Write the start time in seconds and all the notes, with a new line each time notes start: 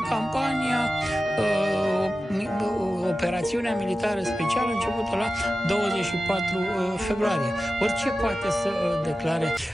0.02 D#3 A#5
0.43 F5
0.64 D#3
1.03 G4 D#5
1.25 D#3
1.83 D3
2.22 C3
2.45 A#2
3.03 A#2
3.43 A#4
3.65 A#2
4.24 A#2 F4 G#5
4.41 C#6
4.60 A#4
4.82 A#2 A#5
5.23 F5
5.43 A#2
5.79 G4
5.85 F5
5.90 A#4
6.03 F3
6.62 G3
6.99 A3
7.21 A#2 C#5
7.60 F5
7.82 A#2
8.02 C#5
8.19 A#4
8.25 A#4
8.42 A#2 D5
9.02 A#2 F4
9.40 A#4 F5